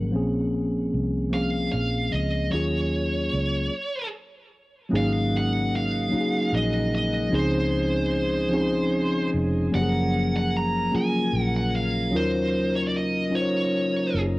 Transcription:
Already playing: fingered electric bass G#1, tine electric piano F3 F#3 A#3 C#4 A#4
0.11 fingered electric bass A#1, tine electric piano F3 A#3 C4 C#4
0.16 tine electric piano G#4
0.94 fingered electric bass C2
1.29 tine electric piano F3 A#3 C4 C#4
1.34 tine electric piano G#4, lead electric guitar F5
1.72 fingered electric bass A#1, lead electric guitar F5
2.12 fingered electric bass C#2, lead electric guitar D#5
2.50 fingered electric bass D#2, tine electric piano F#3 A#3 C#4 F4, lead electric guitar C#5
2.54 tine electric piano G#4
3.33 fingered electric bass C#2
4.89 fingered electric bass G#1, tonewheel organ C#3 G#3 A#3 D#4 F#4, tine electric piano F#3 A#3 C#4 D#4
4.94 tine electric piano G#4, lead electric guitar F5
5.37 lead electric guitar F#5
5.76 lead electric guitar F5
6.09 tine electric piano F#3 A#3 C#4 D#4
6.13 tine electric piano F#4, muted fingered electric bass stroke
6.20 tine electric piano G#4
6.53 fingered electric bass A#1, lead electric guitar D#5
6.95 lead electric guitar D#5
7.29 fingered electric bass C#2, tine electric piano F3 C4 C#4 D#4, tonewheel organ G#4 C5
7.34 tine electric piano G#4, lead electric guitar C5
8.49 tine electric piano F3 C4 C#4
8.53 tine electric piano D#4 G#4
9.34 fingered electric bass F1
9.70 tonewheel organ C#3 A#3 A#4, tine electric piano F3 F#3 A#3 C#4
9.74 fingered electric bass F#1, tine electric piano G4, lead electric guitar F#5
9.82 tine electric piano G#4
10.36 lead electric guitar F#5
10.57 lead electric guitar A#5
10.91 tine electric piano F#3 A#3 C#4 F4 G#4, muted fingered electric bass stroke
10.96 lead electric guitar G#5
11.33 fingered electric bass A#1
11.42 lead electric guitar F#5
11.56 lead electric guitar F#5
11.76 lead electric guitar F5
12.10 fingered electric bass D#2, tine electric piano F#3 C#4 D#4 F4, tonewheel organ D#4
12.15 tine electric piano A#4, lead electric guitar C5
12.76 lead electric guitar C#5
12.87 lead electric guitar D5
12.97 lead electric guitar D#5
13.30 tine electric piano F#3 C#4 D#4 F4
13.35 tine electric piano C5, lead electric guitar C#5
13.41 tine electric piano C#5
14.14 fingered electric bass F#1

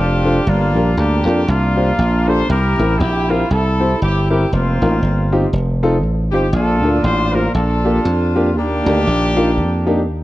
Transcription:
Already playing: slap bass F1, horn section D4 F4 G4
0.25 upright piano D4 F4 A4 C5
0.46 slap bass G1, upright piano G2, horn section A#3 D4 F4
0.75 slap bass A#1, upright piano D4 F4 G4 A#4
0.97 slap bass D2, horn section A#3 D4 G4
1.25 slap bass F2, upright piano D4 F4 G4 A#4
1.48 slap bass C2, horn section A#3 D4 F4
1.76 upright piano D4 F4 G4 C5
1.99 slap bass A#1
2.27 upright piano D4 F4 G4 A4, horn section C5
2.49 slap bass C2, upright piano C3, horn section E4 G4 A#4
2.79 slap bass A1, upright piano C4 E4 G4 A#4
2.99 slap bass A#1, horn section G4
3.29 upright piano C4 E4 G4 A#4, horn section F4
3.51 slap bass C2, horn section E4 A4
3.80 upright piano C4 E4 G4 C5
4.02 slap bass G1, horn section G4
4.30 upright piano C4 E4 G4 A#4, horn section G4
4.52 slap bass F1, horn section A#3 C4 F4
4.82 slap bass A1, upright piano C4 D#4 F4 A#4
5.02 slap bass G1
5.32 upright piano C4 D#4 F4 G4
5.53 slap bass F1
5.83 upright piano C4 D#4 F4 A4
6.03 slap bass A1
6.32 slap bass G1, upright piano C4 D#4 F4 C5, horn section G4
6.53 slap bass A#1, upright piano A#2, horn section D4 F4 A4
6.83 slap bass D2, upright piano A#3 D4 F4 A4
7.04 slap bass A1, horn section C5
7.33 upright piano A#3 D4 F4 C5, horn section A#4
7.53 slap bass A#1, horn section D4 F4 A4
7.85 upright piano A#3 D4 F4 G4
8.05 slap bass F2
8.35 upright piano A#3 D4 F4 G4
8.56 slap bass D#2, upright piano D#3, horn section A#3 D4 G4
8.86 slap bass D2, upright piano A#3 D4 D#4 G4
9.07 slap bass A#1
9.36 upright piano A#3 D4 D#4 F4
9.58 slap bass F2
9.86 upright piano A#3 D4 D#4 G4
10.08 slap bass D#2

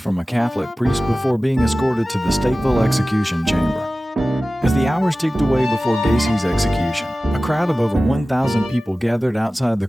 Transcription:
0.38 bandoneon D4 D5
0.62 bandoneon F4 F5
0.85 grand piano G1 G2 D3 G3 A#3 F4, upright bass G1, bandoneon G4 G5
1.56 grand piano D2 D3 G3 A#3 F4, upright bass D2, bandoneon A4 A5
2.05 bandoneon A#4 A#5
2.27 grand piano G1 G2 D3 G3 A#3 F4, upright bass G1
2.52 bandoneon G4 G5
2.58 upright bass A1, grand piano A1
2.64 grand piano A#1, upright bass A#1
2.69 grand piano B1, upright bass B1
2.75 upright bass C2, grand piano C2 C3 G3 A#3 D#4
3.46 grand piano G1 G2 C3 G3 A#3 D#4, upright bass G1, bandoneon D#4 D#5
4.16 grand piano C2 C3 G3 A#3 D#4, upright bass C2, bandoneon D4 D5
4.42 bandoneon F4 F5
4.63 grand piano D2 D3 F#3 A3 F#4, upright bass D2, bandoneon F#4 F#5
5.01 bandoneon A4 A5
5.13 bandoneon D4 D5
5.34 grand piano A1 A2 D3 F#3 A3 F#4, upright bass A1
5.59 violin section A5
5.82 violin section A#5
6.04 grand piano D2 D3 F#3 A3 F#4, upright bass D2
6.17 violin section C6
6.29 violin section F5
6.52 upright bass G1, grand piano G1 G2 D3 G3 A#3 F4
7.24 upright bass D2, grand piano D2 D3 G3 A#3 F4
7.94 grand piano D2 D3 A3 C4 F#4, upright bass D2
8.43 upright bass G1, grand piano G2 A#3 F4 G4, bandoneon A#4, violin section D5

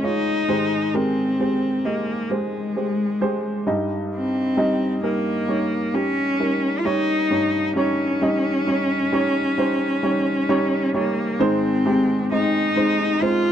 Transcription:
Already playing: upright piano C#2 G#2 G#3 F4 G4 C#5 D#5 F5
0.03 upright piano G#3 F4 C#5, cello D#4
0.48 upright piano G#2 D#3 G#3 G4 C5
0.94 upright piano G#3 G4 A#4, cello C4
1.40 upright piano G#3 G4 C5
1.84 upright piano G#3 G4 D#5, cello A#3
2.30 upright piano G#3 G4 C5, cello G#3
2.76 upright piano G#3 G4 C5
3.21 upright piano G#3 G4 C5
3.67 upright piano G2 G3 D#4 D#5
4.15 cello C4
4.57 upright piano G3 D#4 D#5
5.03 upright piano G3 D#4 A#4, cello A#3
5.48 upright piano G3 D#4 C#5
5.94 upright piano G3 D#4 G4, cello C#4
6.39 upright piano G3 D#4 A#4
6.79 cello F4
6.85 upright piano G3 D#4 C#5, cello D#4
7.30 upright piano G2 G3 D#4 C#5
7.76 upright piano G3 D#4 C#5, cello C#4
8.21 upright piano G3 D#4 D#5
8.67 upright piano G3 D#4 C#5
9.12 upright piano G3 D#4 C#5
9.58 upright piano G3 D#4 C5
10.03 upright piano G3 D#4 C#5
10.49 upright piano G3 D#4 C#5
10.94 upright piano G3 D#4 C#5, cello A#3
11.40 upright piano G#2 D#3 G#3 C4 D#4 C5, cello C4
11.85 upright piano G#3 C4 D#4 G4
12.31 upright piano G#3 C4 D#4 D#5, cello D#4
12.76 upright piano G#3 C4 D#4 C5
13.21 upright piano G#3 C4 D#4 C5, cello F4

